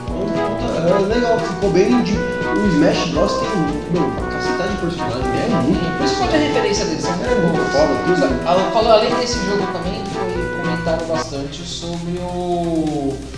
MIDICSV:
0, 0, Header, 1, 5, 480
1, 0, Start_track
1, 0, Key_signature, 1, "minor"
1, 0, Tempo, 513699
1, 72, Time_signature, 2, 2, 24, 8
1, 10490, End_track
2, 0, Start_track
2, 0, Title_t, "Flugelhorn"
2, 0, Program_c, 0, 56
2, 100, Note_on_c, 0, 64, 90
2, 788, Note_off_c, 0, 64, 0
2, 1042, Note_on_c, 0, 71, 98
2, 1320, Note_on_c, 0, 66, 78
2, 1334, Note_off_c, 0, 71, 0
2, 1531, Note_on_c, 0, 67, 60
2, 1545, Note_off_c, 0, 66, 0
2, 1782, Note_off_c, 0, 67, 0
2, 1796, Note_on_c, 0, 69, 80
2, 2020, Note_on_c, 0, 71, 102
2, 2034, Note_off_c, 0, 69, 0
2, 2743, Note_off_c, 0, 71, 0
2, 2964, Note_on_c, 0, 72, 106
2, 3228, Note_on_c, 0, 67, 97
2, 3242, Note_off_c, 0, 72, 0
2, 3460, Note_on_c, 0, 69, 78
2, 3474, Note_off_c, 0, 67, 0
2, 3702, Note_off_c, 0, 69, 0
2, 3722, Note_on_c, 0, 67, 76
2, 3911, Note_off_c, 0, 67, 0
2, 3929, Note_on_c, 0, 66, 88
2, 4622, Note_off_c, 0, 66, 0
2, 4872, Note_on_c, 0, 67, 92
2, 5113, Note_off_c, 0, 67, 0
2, 5118, Note_on_c, 0, 64, 68
2, 5354, Note_on_c, 0, 66, 78
2, 5368, Note_off_c, 0, 64, 0
2, 5613, Note_on_c, 0, 67, 87
2, 5627, Note_off_c, 0, 66, 0
2, 5826, Note_off_c, 0, 67, 0
2, 5832, Note_on_c, 0, 69, 107
2, 6527, Note_off_c, 0, 69, 0
2, 6781, Note_on_c, 0, 71, 115
2, 7021, Note_off_c, 0, 71, 0
2, 7038, Note_on_c, 0, 66, 102
2, 7759, Note_on_c, 0, 64, 87
2, 7773, Note_off_c, 0, 66, 0
2, 8494, Note_off_c, 0, 64, 0
2, 8700, Note_on_c, 0, 71, 95
2, 8972, Note_on_c, 0, 66, 81
2, 8986, Note_off_c, 0, 71, 0
2, 9201, Note_on_c, 0, 67, 63
2, 9215, Note_off_c, 0, 66, 0
2, 9455, Note_off_c, 0, 67, 0
2, 9472, Note_on_c, 0, 69, 86
2, 9678, Note_on_c, 0, 71, 93
2, 9692, Note_off_c, 0, 69, 0
2, 10411, Note_off_c, 0, 71, 0
2, 10490, End_track
3, 0, Start_track
3, 0, Title_t, "Accordion"
3, 0, Program_c, 1, 21
3, 335, Note_on_c, 1, 68, 69
3, 337, Note_on_c, 1, 59, 61
3, 337, Note_on_c, 1, 64, 54
3, 432, Note_off_c, 1, 68, 0
3, 433, Note_off_c, 1, 59, 0
3, 433, Note_off_c, 1, 64, 0
3, 822, Note_on_c, 1, 64, 60
3, 824, Note_on_c, 1, 68, 66
3, 828, Note_on_c, 1, 59, 66
3, 917, Note_off_c, 1, 64, 0
3, 918, Note_off_c, 1, 68, 0
3, 920, Note_off_c, 1, 59, 0
3, 1302, Note_on_c, 1, 59, 54
3, 1303, Note_on_c, 1, 67, 62
3, 1306, Note_on_c, 1, 64, 53
3, 1398, Note_off_c, 1, 59, 0
3, 1399, Note_off_c, 1, 67, 0
3, 1400, Note_off_c, 1, 64, 0
3, 1780, Note_on_c, 1, 64, 51
3, 1781, Note_on_c, 1, 59, 53
3, 1782, Note_on_c, 1, 67, 66
3, 1877, Note_off_c, 1, 59, 0
3, 1877, Note_off_c, 1, 64, 0
3, 1878, Note_off_c, 1, 67, 0
3, 2266, Note_on_c, 1, 59, 60
3, 2272, Note_on_c, 1, 63, 53
3, 2274, Note_on_c, 1, 66, 72
3, 2359, Note_off_c, 1, 59, 0
3, 2361, Note_off_c, 1, 63, 0
3, 2363, Note_off_c, 1, 66, 0
3, 2745, Note_on_c, 1, 59, 62
3, 2745, Note_on_c, 1, 63, 66
3, 2748, Note_on_c, 1, 66, 64
3, 2837, Note_off_c, 1, 59, 0
3, 2837, Note_off_c, 1, 63, 0
3, 2839, Note_off_c, 1, 66, 0
3, 3208, Note_on_c, 1, 60, 58
3, 3209, Note_on_c, 1, 64, 57
3, 3211, Note_on_c, 1, 67, 70
3, 3307, Note_off_c, 1, 60, 0
3, 3308, Note_off_c, 1, 64, 0
3, 3309, Note_off_c, 1, 67, 0
3, 3692, Note_on_c, 1, 60, 49
3, 3695, Note_on_c, 1, 64, 46
3, 3695, Note_on_c, 1, 67, 54
3, 3789, Note_off_c, 1, 60, 0
3, 3790, Note_off_c, 1, 64, 0
3, 3790, Note_off_c, 1, 67, 0
3, 4153, Note_on_c, 1, 63, 50
3, 4155, Note_on_c, 1, 66, 73
3, 4161, Note_on_c, 1, 59, 60
3, 4260, Note_off_c, 1, 63, 0
3, 4261, Note_off_c, 1, 66, 0
3, 4264, Note_off_c, 1, 59, 0
3, 4651, Note_on_c, 1, 59, 57
3, 4653, Note_on_c, 1, 63, 65
3, 4654, Note_on_c, 1, 66, 70
3, 4751, Note_off_c, 1, 59, 0
3, 4752, Note_off_c, 1, 63, 0
3, 4752, Note_off_c, 1, 66, 0
3, 5142, Note_on_c, 1, 60, 57
3, 5142, Note_on_c, 1, 64, 52
3, 5142, Note_on_c, 1, 67, 66
3, 5236, Note_off_c, 1, 60, 0
3, 5236, Note_off_c, 1, 64, 0
3, 5236, Note_off_c, 1, 67, 0
3, 5605, Note_on_c, 1, 60, 51
3, 5608, Note_on_c, 1, 67, 53
3, 5609, Note_on_c, 1, 64, 49
3, 5706, Note_off_c, 1, 60, 0
3, 5708, Note_off_c, 1, 64, 0
3, 5708, Note_off_c, 1, 67, 0
3, 6091, Note_on_c, 1, 60, 68
3, 6093, Note_on_c, 1, 69, 67
3, 6096, Note_on_c, 1, 64, 49
3, 6188, Note_off_c, 1, 60, 0
3, 6189, Note_off_c, 1, 69, 0
3, 6190, Note_off_c, 1, 64, 0
3, 6570, Note_on_c, 1, 69, 68
3, 6571, Note_on_c, 1, 60, 76
3, 6574, Note_on_c, 1, 64, 58
3, 6666, Note_off_c, 1, 69, 0
3, 6667, Note_off_c, 1, 60, 0
3, 6668, Note_off_c, 1, 64, 0
3, 7041, Note_on_c, 1, 59, 62
3, 7044, Note_on_c, 1, 63, 55
3, 7047, Note_on_c, 1, 66, 70
3, 7140, Note_off_c, 1, 59, 0
3, 7142, Note_off_c, 1, 63, 0
3, 7143, Note_off_c, 1, 66, 0
3, 7519, Note_on_c, 1, 59, 52
3, 7521, Note_on_c, 1, 63, 53
3, 7525, Note_on_c, 1, 66, 55
3, 7620, Note_off_c, 1, 59, 0
3, 7621, Note_off_c, 1, 63, 0
3, 7623, Note_off_c, 1, 66, 0
3, 8000, Note_on_c, 1, 59, 55
3, 8000, Note_on_c, 1, 64, 47
3, 8001, Note_on_c, 1, 67, 70
3, 8102, Note_off_c, 1, 59, 0
3, 8102, Note_off_c, 1, 64, 0
3, 8103, Note_off_c, 1, 67, 0
3, 8493, Note_on_c, 1, 64, 56
3, 8494, Note_on_c, 1, 67, 73
3, 8495, Note_on_c, 1, 59, 59
3, 8591, Note_off_c, 1, 59, 0
3, 8591, Note_off_c, 1, 64, 0
3, 8591, Note_off_c, 1, 67, 0
3, 8967, Note_on_c, 1, 59, 52
3, 8968, Note_on_c, 1, 64, 48
3, 8969, Note_on_c, 1, 67, 59
3, 9069, Note_off_c, 1, 59, 0
3, 9069, Note_off_c, 1, 64, 0
3, 9069, Note_off_c, 1, 67, 0
3, 9460, Note_on_c, 1, 59, 51
3, 9461, Note_on_c, 1, 67, 52
3, 9464, Note_on_c, 1, 64, 49
3, 9556, Note_off_c, 1, 59, 0
3, 9556, Note_off_c, 1, 67, 0
3, 9558, Note_off_c, 1, 64, 0
3, 9934, Note_on_c, 1, 59, 54
3, 9935, Note_on_c, 1, 66, 70
3, 9940, Note_on_c, 1, 63, 49
3, 10032, Note_off_c, 1, 59, 0
3, 10032, Note_off_c, 1, 66, 0
3, 10035, Note_off_c, 1, 63, 0
3, 10404, Note_on_c, 1, 59, 65
3, 10405, Note_on_c, 1, 63, 64
3, 10408, Note_on_c, 1, 66, 71
3, 10490, Note_off_c, 1, 59, 0
3, 10490, Note_off_c, 1, 63, 0
3, 10490, Note_off_c, 1, 66, 0
3, 10490, End_track
4, 0, Start_track
4, 0, Title_t, "Tuba"
4, 0, Program_c, 2, 58
4, 71, Note_on_c, 2, 40, 83
4, 384, Note_off_c, 2, 40, 0
4, 554, Note_on_c, 2, 35, 81
4, 867, Note_off_c, 2, 35, 0
4, 1026, Note_on_c, 2, 40, 78
4, 1342, Note_off_c, 2, 40, 0
4, 1513, Note_on_c, 2, 42, 69
4, 1826, Note_off_c, 2, 42, 0
4, 1992, Note_on_c, 2, 35, 97
4, 2304, Note_off_c, 2, 35, 0
4, 2472, Note_on_c, 2, 42, 65
4, 2783, Note_off_c, 2, 42, 0
4, 2952, Note_on_c, 2, 36, 98
4, 3263, Note_off_c, 2, 36, 0
4, 3428, Note_on_c, 2, 34, 80
4, 3740, Note_off_c, 2, 34, 0
4, 3907, Note_on_c, 2, 35, 94
4, 4220, Note_off_c, 2, 35, 0
4, 4384, Note_on_c, 2, 43, 60
4, 4700, Note_off_c, 2, 43, 0
4, 4873, Note_on_c, 2, 36, 81
4, 5185, Note_off_c, 2, 36, 0
4, 5353, Note_on_c, 2, 35, 67
4, 5663, Note_off_c, 2, 35, 0
4, 5834, Note_on_c, 2, 33, 85
4, 6143, Note_off_c, 2, 33, 0
4, 6309, Note_on_c, 2, 34, 78
4, 6618, Note_off_c, 2, 34, 0
4, 6792, Note_on_c, 2, 35, 91
4, 7100, Note_off_c, 2, 35, 0
4, 7267, Note_on_c, 2, 42, 82
4, 7578, Note_off_c, 2, 42, 0
4, 7748, Note_on_c, 2, 40, 100
4, 8061, Note_off_c, 2, 40, 0
4, 8231, Note_on_c, 2, 35, 64
4, 8544, Note_off_c, 2, 35, 0
4, 8713, Note_on_c, 2, 40, 91
4, 9025, Note_off_c, 2, 40, 0
4, 9191, Note_on_c, 2, 42, 60
4, 9504, Note_off_c, 2, 42, 0
4, 9675, Note_on_c, 2, 35, 74
4, 9985, Note_off_c, 2, 35, 0
4, 10155, Note_on_c, 2, 35, 62
4, 10464, Note_off_c, 2, 35, 0
4, 10490, End_track
5, 0, Start_track
5, 0, Title_t, "Drums"
5, 72, Note_on_c, 9, 36, 77
5, 165, Note_off_c, 9, 36, 0
5, 328, Note_on_c, 9, 38, 68
5, 421, Note_off_c, 9, 38, 0
5, 553, Note_on_c, 9, 36, 50
5, 554, Note_on_c, 9, 38, 35
5, 646, Note_off_c, 9, 36, 0
5, 647, Note_off_c, 9, 38, 0
5, 680, Note_on_c, 9, 38, 41
5, 774, Note_off_c, 9, 38, 0
5, 804, Note_on_c, 9, 38, 46
5, 898, Note_off_c, 9, 38, 0
5, 915, Note_on_c, 9, 38, 63
5, 1008, Note_off_c, 9, 38, 0
5, 1032, Note_on_c, 9, 36, 68
5, 1125, Note_off_c, 9, 36, 0
5, 1284, Note_on_c, 9, 38, 76
5, 1377, Note_off_c, 9, 38, 0
5, 1511, Note_on_c, 9, 38, 46
5, 1516, Note_on_c, 9, 36, 50
5, 1605, Note_off_c, 9, 38, 0
5, 1610, Note_off_c, 9, 36, 0
5, 1774, Note_on_c, 9, 38, 61
5, 1867, Note_off_c, 9, 38, 0
5, 1996, Note_on_c, 9, 36, 78
5, 2089, Note_off_c, 9, 36, 0
5, 2252, Note_on_c, 9, 38, 73
5, 2345, Note_off_c, 9, 38, 0
5, 2468, Note_on_c, 9, 38, 41
5, 2474, Note_on_c, 9, 36, 55
5, 2561, Note_off_c, 9, 38, 0
5, 2567, Note_off_c, 9, 36, 0
5, 2725, Note_on_c, 9, 38, 65
5, 2818, Note_off_c, 9, 38, 0
5, 2951, Note_on_c, 9, 36, 71
5, 3044, Note_off_c, 9, 36, 0
5, 3200, Note_on_c, 9, 38, 70
5, 3294, Note_off_c, 9, 38, 0
5, 3423, Note_on_c, 9, 38, 50
5, 3428, Note_on_c, 9, 36, 52
5, 3516, Note_off_c, 9, 38, 0
5, 3522, Note_off_c, 9, 36, 0
5, 3551, Note_on_c, 9, 38, 22
5, 3644, Note_off_c, 9, 38, 0
5, 3684, Note_on_c, 9, 38, 68
5, 3777, Note_off_c, 9, 38, 0
5, 3907, Note_on_c, 9, 36, 72
5, 4001, Note_off_c, 9, 36, 0
5, 4158, Note_on_c, 9, 38, 77
5, 4251, Note_off_c, 9, 38, 0
5, 4379, Note_on_c, 9, 38, 37
5, 4387, Note_on_c, 9, 36, 48
5, 4472, Note_off_c, 9, 38, 0
5, 4480, Note_off_c, 9, 36, 0
5, 4638, Note_on_c, 9, 38, 49
5, 4731, Note_off_c, 9, 38, 0
5, 4754, Note_on_c, 9, 38, 55
5, 4847, Note_off_c, 9, 38, 0
5, 4872, Note_on_c, 9, 36, 72
5, 4965, Note_off_c, 9, 36, 0
5, 5125, Note_on_c, 9, 38, 68
5, 5219, Note_off_c, 9, 38, 0
5, 5351, Note_on_c, 9, 38, 46
5, 5354, Note_on_c, 9, 36, 53
5, 5445, Note_off_c, 9, 38, 0
5, 5447, Note_off_c, 9, 36, 0
5, 5604, Note_on_c, 9, 38, 69
5, 5698, Note_off_c, 9, 38, 0
5, 5833, Note_on_c, 9, 36, 78
5, 5926, Note_off_c, 9, 36, 0
5, 6093, Note_on_c, 9, 38, 68
5, 6186, Note_off_c, 9, 38, 0
5, 6313, Note_on_c, 9, 36, 44
5, 6317, Note_on_c, 9, 38, 54
5, 6407, Note_off_c, 9, 36, 0
5, 6411, Note_off_c, 9, 38, 0
5, 6575, Note_on_c, 9, 38, 63
5, 6668, Note_off_c, 9, 38, 0
5, 6792, Note_on_c, 9, 36, 66
5, 6886, Note_off_c, 9, 36, 0
5, 7044, Note_on_c, 9, 38, 76
5, 7137, Note_off_c, 9, 38, 0
5, 7269, Note_on_c, 9, 36, 57
5, 7270, Note_on_c, 9, 38, 45
5, 7362, Note_off_c, 9, 36, 0
5, 7363, Note_off_c, 9, 38, 0
5, 7528, Note_on_c, 9, 38, 54
5, 7621, Note_off_c, 9, 38, 0
5, 7750, Note_on_c, 9, 36, 73
5, 7843, Note_off_c, 9, 36, 0
5, 8008, Note_on_c, 9, 38, 78
5, 8102, Note_off_c, 9, 38, 0
5, 8233, Note_on_c, 9, 36, 45
5, 8236, Note_on_c, 9, 38, 48
5, 8327, Note_off_c, 9, 36, 0
5, 8330, Note_off_c, 9, 38, 0
5, 8492, Note_on_c, 9, 38, 61
5, 8585, Note_off_c, 9, 38, 0
5, 8714, Note_on_c, 9, 36, 74
5, 8714, Note_on_c, 9, 49, 64
5, 8807, Note_off_c, 9, 36, 0
5, 8807, Note_off_c, 9, 49, 0
5, 8968, Note_on_c, 9, 38, 63
5, 9061, Note_off_c, 9, 38, 0
5, 9193, Note_on_c, 9, 38, 45
5, 9195, Note_on_c, 9, 36, 52
5, 9287, Note_off_c, 9, 38, 0
5, 9288, Note_off_c, 9, 36, 0
5, 9450, Note_on_c, 9, 38, 60
5, 9544, Note_off_c, 9, 38, 0
5, 9676, Note_on_c, 9, 36, 58
5, 9769, Note_off_c, 9, 36, 0
5, 9934, Note_on_c, 9, 38, 70
5, 10028, Note_off_c, 9, 38, 0
5, 10152, Note_on_c, 9, 38, 46
5, 10155, Note_on_c, 9, 36, 45
5, 10245, Note_off_c, 9, 38, 0
5, 10249, Note_off_c, 9, 36, 0
5, 10409, Note_on_c, 9, 38, 52
5, 10490, Note_off_c, 9, 38, 0
5, 10490, End_track
0, 0, End_of_file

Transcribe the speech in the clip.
É muito puta- é legal, ficou bem. De, o Smash Bros tem meu, uma cacetada de personagens, é muito Por isso que a referência deles são muito É muito boas. foda, tem Só- muito. a- Falou, além desse jogo também, foi comentaram bastante sobre o